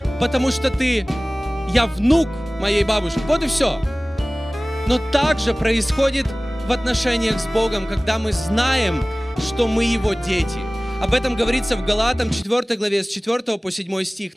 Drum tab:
HH |x-x-x-x-x-x-|x-x-x-x-x-x-|x-x-x-x-x-x-|x-x-x-x-x-x-|
SD |------o-----|------o-----|------o-----|------o-----|
BD |o---o-----o-|o---o-----o-|o---o-----o-|o---o-----o-|

HH |x-x-x-x-x-x-|x-x-x-------|
SD |------o-----|-----------o|
BD |o---o-----o-|o---o-------|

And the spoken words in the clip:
потому что ты я внук моей бабушки. Вот и все. Но также происходит в отношениях с Богом, когда мы знаем, что мы Его дети. Об этом говорится в Галатам 4 главе с 4 по 7 стих.